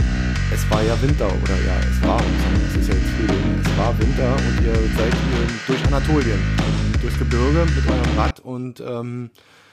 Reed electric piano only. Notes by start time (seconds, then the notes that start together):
2.02 F#3 A3 C#4 D#4
3.29 F#3 A3 C#4 D#4
7.87 E3 G#3 C#4 D#4